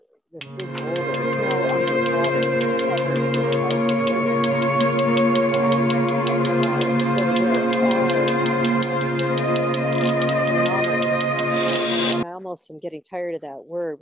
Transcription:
0.41 12.23 C#3 medium
0.41 12.11 A#3 medium
0.41 6.29 A#4 medium
0.41 closed hi-hat medium
0.48 12.23 A#3 medium
0.60 3.56 C5 medium
0.60 closed hi-hat medium
0.71 12.23 F4 medium
0.78 closed hi-hat medium
0.96 closed hi-hat medium
1.14 closed hi-hat medium
1.33 closed hi-hat medium
1.51 closed hi-hat medium
1.69 closed hi-hat soft
1.88 closed hi-hat medium
2.06 closed hi-hat medium
2.24 closed hi-hat medium
2.43 closed hi-hat medium
2.61 closed hi-hat medium
2.79 closed hi-hat medium
2.97 closed hi-hat medium
3.16 closed hi-hat soft
3.34 closed hi-hat medium
3.52 6.49 C#5 medium
3.52 closed hi-hat medium
3.71 closed hi-hat medium
3.89 closed hi-hat medium
4.07 closed hi-hat medium
4.44 closed hi-hat medium
4.62 closed hi-hat soft
4.81 closed hi-hat medium
4.99 closed hi-hat medium
5.17 closed hi-hat medium
5.35 closed hi-hat medium
5.54 closed hi-hat medium
5.72 closed hi-hat medium
5.90 closed hi-hat medium
6.09 closed hi-hat soft
6.26 12.14 C5 medium
6.26 closed hi-hat medium
6.45 9.41 C5 medium
6.45 closed hi-hat medium
6.63 closed hi-hat medium
6.81 closed hi-hat medium
7.00 closed hi-hat medium
7.18 closed hi-hat medium
7.36 closed hi-hat medium
7.54 closed hi-hat soft
7.73 closed hi-hat medium
7.91 closed hi-hat medium
8.10 closed hi-hat medium
8.28 closed hi-hat medium
8.46 closed hi-hat medium
8.65 closed hi-hat medium
8.83 closed hi-hat medium
9.01 closed hi-hat soft
9.19 closed hi-hat medium
9.38 12.23 D#5 medium
9.38 closed hi-hat medium
9.56 closed hi-hat medium
9.74 closed hi-hat medium
9.93 closed hi-hat soft
9.95 closed hi-hat soft
9.98 closed hi-hat soft
10.01 closed hi-hat soft
10.04 closed hi-hat soft
10.05 closed hi-hat soft
10.07 closed hi-hat soft
10.09 closed hi-hat soft
10.22 closed hi-hat medium
10.29 closed hi-hat medium
10.47 closed hi-hat soft
10.66 closed hi-hat medium
10.84 closed hi-hat medium
11.02 closed hi-hat medium
11.21 closed hi-hat medium
11.39 closed hi-hat medium
11.39 reverse cymbal medium
11.57 closed hi-hat soft
11.61 closed hi-hat soft
11.63 closed hi-hat soft
11.68 closed hi-hat soft
11.73 closed hi-hat medium
11.76 closed hi-hat medium
11.94 closed hi-hat soft
12.12 12.23 A#3 medium
12.12 12.23 A#4 medium
12.12 closed hi-hat medium

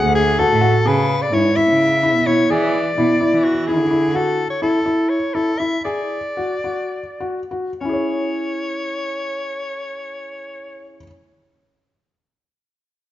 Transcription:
0.00 0.45 D2 medium
0.00 0.19 G#4 medium
0.00 0.11 F#5 medium
0.15 0.41 G#4 medium
0.15 frame drum soft
0.39 0.53 F#4 medium
0.39 0.89 A4 medium
0.39 1.05 A5 medium
0.39 frame drum soft
0.50 0.71 A2 medium
0.61 0.76 F#4 medium
0.86 1.27 C#3 medium
0.86 1.14 G#4 medium
0.86 1.23 B4 medium
1.22 1.35 D5 medium
1.32 1.53 G#2 medium
1.32 1.47 E4 medium
1.32 1.57 C#5 medium
1.56 1.84 E4 medium
1.56 2.28 E5 medium
1.68 2.16 C#3 medium
2.03 2.17 E4 medium
2.15 2.46 B2 medium
2.26 2.40 E4 medium
2.26 2.52 C#5 medium
2.50 2.92 E3 medium
2.50 2.78 G#4 medium
2.50 3.46 D5 medium
2.97 3.18 B2 medium
2.97 3.12 E4 medium
3.21 3.49 E4 medium
3.32 3.80 E3 medium
3.44 3.68 F#4 medium
3.67 3.82 E4 medium
3.67 4.18 G#4 medium
3.79 4.10 D3 medium
3.91 4.05 E4 medium
4.14 4.43 F#4 medium
4.14 4.49 A4 medium
4.50 4.61 C#5 medium
4.62 4.76 E4 medium
4.62 5.11 A4 medium
4.86 5.15 E4 medium
5.09 5.36 C#5 medium
5.34 5.50 E4 medium
5.34 5.60 A4 medium
5.59 5.75 E4 medium
5.59 5.84 E5 medium
5.84 6.16 G#4 medium
5.84 7.46 D5 medium
6.37 6.53 F#4 medium
6.64 6.98 F#4 soft
7.20 7.38 F#4 medium
7.51 7.69 F#4 soft
7.80 10.95 C#4 soft
7.80 10.94 C#5 medium
7.85 10.99 E4 soft
7.89 11.03 G#4 soft
7.89 11.07 C#5 soft

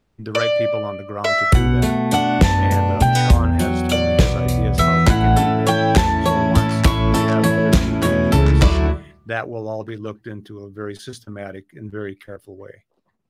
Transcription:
0.35 1.26 D5 medium
1.24 1.51 E5 medium
1.52 1.78 B1 medium
1.52 3.26 B2 medium
1.52 2.13 F#5 medium
1.52 kick medium
1.52 closed hi-hat medium
1.82 2.99 A3 medium
1.82 closed hi-hat soft
2.11 2.70 D4 medium
2.11 2.41 F#5 medium
2.11 closed hi-hat medium
2.41 2.92 F#2 medium
2.41 3.00 B3 soft
2.41 3.01 A5 medium
2.41 kick medium
2.41 snare medium
2.41 closed hi-hat medium
2.71 3.30 D4 medium
2.71 closed hi-hat medium
3.00 3.26 B2 medium
3.00 3.15 A3 medium
3.00 3.93 G5 medium
3.00 closed hi-hat medium
3.15 3.30 B3 soft
3.30 5.04 E2 medium
3.30 3.56 E2 medium
3.30 kick medium
3.30 closed hi-hat medium
3.59 5.08 F#3 medium
3.59 closed hi-hat medium
3.89 4.75 D5 medium
3.89 closed hi-hat medium
4.19 4.70 B1 medium
4.19 4.77 B3 medium
4.19 kick medium
4.19 snare medium
4.19 closed hi-hat medium
4.48 closed hi-hat soft
4.78 5.03 E3 medium
4.78 5.04 B3 medium
4.78 5.09 E5 medium
4.78 closed hi-hat medium
5.06 5.33 A1 medium
5.06 5.37 A2 medium
5.06 5.37 E3 medium
5.06 5.37 A3 medium
5.06 5.37 C#4 medium
5.06 6.25 E4 medium
5.06 5.35 E4 medium
5.06 5.68 F#5 medium
5.06 kick medium
5.06 clap medium
5.06 closed hi-hat medium
5.36 5.66 A3 soft
5.36 5.67 C#4 soft
5.36 5.66 E4 soft
5.36 6.54 A4 medium
5.36 closed hi-hat medium
5.66 5.95 E3 medium
5.66 5.95 A3 medium
5.66 5.94 C#4 medium
5.66 5.94 E4 medium
5.66 6.24 C#5 medium
5.66 5.97 G5 medium
5.66 closed hi-hat medium
5.95 6.47 E2 medium
5.95 6.26 A2 medium
5.95 6.23 E3 medium
5.95 6.24 A3 medium
5.95 6.25 C#4 medium
5.95 6.25 E4 medium
5.95 6.85 A5 medium
5.95 kick medium
5.95 snare loud
5.95 clap medium
5.95 closed hi-hat medium
6.24 6.54 E3 medium
6.24 6.55 A3 medium
6.24 6.54 C#4 medium
6.24 6.53 E4 medium
6.24 7.42 C#5 medium
6.24 closed hi-hat medium
6.54 6.81 A2 medium
6.54 6.83 A3 soft
6.54 6.84 C#4 soft
6.54 6.84 E4 soft
6.54 7.13 A4 medium
6.54 closed hi-hat medium
6.70 clap soft
6.83 7.10 A1 medium
6.83 7.14 A2 medium
6.83 7.14 E3 medium
6.83 7.14 A3 medium
6.83 7.13 C#4 medium
6.83 8.03 E4 medium
6.83 7.11 E4 medium
6.83 7.99 C#6 loud
6.83 kick loud
6.83 clap medium
6.83 closed hi-hat medium
7.12 7.42 A3 soft
7.12 7.43 C#4 soft
7.12 7.43 E4 soft
7.12 8.31 A4 medium
7.12 closed hi-hat medium
7.29 clap soft
7.42 7.72 E3 medium
7.42 7.72 A3 medium
7.42 7.71 C#4 medium
7.42 7.71 E4 medium
7.42 8.01 C#5 medium
7.42 closed hi-hat medium
7.72 8.24 E2 medium
7.72 8.03 A2 medium
7.72 8.00 E3 medium
7.72 8.01 A3 medium
7.72 8.02 C#4 medium
7.72 8.02 E4 medium
7.72 kick medium
7.72 snare medium
7.72 clap medium
7.72 closed hi-hat medium
8.01 8.33 B2 medium
8.01 8.31 E3 medium
8.01 8.32 A3 medium
8.01 8.31 C#4 medium
8.01 8.30 E4 medium
8.01 8.62 C#5 medium
8.01 clap soft
8.01 closed hi-hat medium
8.31 8.58 C#2 medium
8.31 8.62 C#3 medium
8.31 8.60 A3 soft
8.31 8.62 C#4 soft
8.31 8.61 E4 medium
8.31 8.62 A4 medium
8.31 closed hi-hat medium
8.47 clap soft
8.60 8.89 D2 medium
8.60 8.85 D3 medium
8.60 8.85 F#3 medium
8.60 8.85 A3 medium
8.60 8.86 D4 medium
8.60 8.89 E4 medium
8.60 8.86 E4 medium
8.60 8.89 F#4 medium
8.60 8.89 D5 medium
8.60 8.89 D6 medium
8.60 kick medium
8.60 clap medium
8.60 crash medium

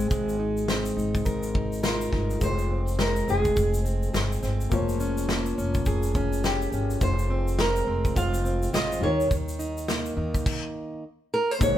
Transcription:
0.00 0.11 G#3 medium
0.00 0.39 C4 medium
0.00 1.25 G#4 medium
0.00 shaker soft
0.11 0.93 G#1 medium
0.11 3.00 G#3 medium
0.11 kick medium
0.11 shaker medium
0.29 shaker soft
0.39 0.96 D#4 medium
0.57 shaker soft
0.68 2.71 C4 soft
0.68 snare medium
0.68 shaker soft
0.86 shaker soft
0.97 1.24 G#1 medium
0.97 1.53 D#4 soft
0.97 shaker soft
1.15 kick medium
1.15 shaker soft
1.25 2.08 G#1 medium
1.25 1.82 A#4 medium
1.25 kick medium
1.25 shaker medium
1.43 shaker medium
1.54 2.12 D#4 medium
1.54 kick medium
1.73 shaker soft
1.83 2.44 F4 medium
1.83 2.48 A#4 medium
1.83 snare loud
1.83 shaker medium
2.01 shaker medium
2.12 2.39 G1 medium
2.12 2.49 D#4 medium
2.12 kick medium
2.12 snare soft
2.30 shaker soft
2.39 3.24 F1 medium
2.39 4.72 F2 medium
2.39 4.66 G#3 medium
2.39 4.67 F4 medium
2.39 4.68 C5 medium
2.39 kick medium
2.39 shaker medium
2.44 3.01 C5 medium
2.58 shaker soft
2.71 3.26 C4 medium
2.88 shaker soft
2.99 5.29 G#3 soft
2.99 3.30 A#4 medium
2.99 snare medium
2.99 shaker soft
3.16 shaker soft
3.28 3.54 F1 medium
3.28 3.84 C4 medium
3.28 3.82 G#4 medium
3.28 shaker soft
3.45 kick medium
3.45 shaker medium
3.56 4.10 F1 medium
3.56 4.13 G#4 medium
3.56 kick medium
3.56 shaker medium
3.74 shaker medium
3.85 4.41 C4 medium
3.85 shaker soft
4.03 shaker soft
4.13 4.40 G1 medium
4.13 5.33 G#4 medium
4.13 snare medium
4.13 shaker medium
4.32 shaker soft
4.43 4.69 G1 medium
4.43 4.78 C4 medium
4.43 snare soft
4.43 shaker soft
4.61 shaker soft
4.70 5.54 F1 medium
4.70 8.22 F3 medium
4.70 6.97 A#3 medium
4.70 6.98 F4 medium
4.70 6.99 C#5 medium
4.70 kick medium
4.70 shaker medium
4.89 shaker soft
5.00 5.57 C#4 medium
5.00 shaker soft
5.17 shaker medium
5.29 7.09 A#3 soft
5.29 snare medium
5.29 shaker soft
5.46 shaker soft
5.58 5.84 F1 medium
5.58 6.14 C#4 medium
5.58 shaker soft
5.74 kick medium
5.74 shaker medium
5.86 6.69 F1 medium
5.86 8.16 G#4 medium
5.86 kick medium
5.86 shaker medium
6.03 shaker medium
6.15 6.72 C#4 medium
6.15 kick medium
6.15 shaker soft
6.33 shaker soft
6.44 7.04 G4 medium
6.44 snare medium
6.44 shaker medium
6.62 shaker soft
6.72 6.99 G1 medium
6.72 7.09 C#4 medium
6.72 shaker soft
6.90 shaker soft
6.99 7.84 F1 medium
6.99 9.10 F2 medium
6.99 8.97 G#3 medium
6.99 8.98 F4 medium
6.99 7.60 C5 medium
6.99 8.99 C5 medium
6.99 kick medium
6.99 shaker medium
7.19 shaker medium
7.30 7.86 C4 medium
7.48 shaker medium
7.58 9.09 G#3 medium
7.58 8.17 A#4 loud
7.58 snare loud
7.58 shaker soft
7.76 shaker soft
7.87 8.14 F1 medium
7.87 8.44 C4 medium
8.05 kick medium
8.05 shaker medium
8.16 8.70 F1 medium
8.16 8.72 F4 medium
8.16 8.74 F5 loud
8.16 kick medium
8.16 shaker medium
8.34 shaker medium
8.45 9.09 C4 medium
8.45 shaker soft
8.63 shaker soft
8.73 9.00 G#1 medium
8.73 9.09 F4 medium
8.73 9.03 D#5 medium
8.73 snare loud
8.73 shaker medium
8.92 shaker soft
8.99 9.28 D#2 loud
8.99 9.30 D#3 medium
8.99 10.42 G3 medium
8.99 10.43 D#4 medium
9.03 10.44 A#4 medium
9.03 9.30 C#5 medium
9.21 shaker soft
9.31 10.13 D#2 medium
9.31 11.03 D#3 medium
9.31 kick medium
9.31 shaker medium
9.48 shaker soft
9.59 10.17 D#4 medium
9.59 shaker soft
9.77 shaker medium
9.88 11.03 A#3 medium
9.88 snare medium
9.88 shaker medium
10.06 shaker soft
10.17 10.44 D#2 medium
10.17 11.03 D#4 soft
10.35 kick medium
10.35 shaker medium
10.46 kick loud
10.46 crash medium
11.34 11.51 A#4 medium
11.51 11.62 C5 medium
11.59 11.77 G#1 loud
11.59 11.77 G#2 medium
11.59 11.77 A#3 medium
11.59 11.77 D#4 medium
11.59 11.77 G4 medium
11.59 11.77 C#5 loud
11.59 kick loud
11.59 shaker medium
11.63 11.77 C#5 medium

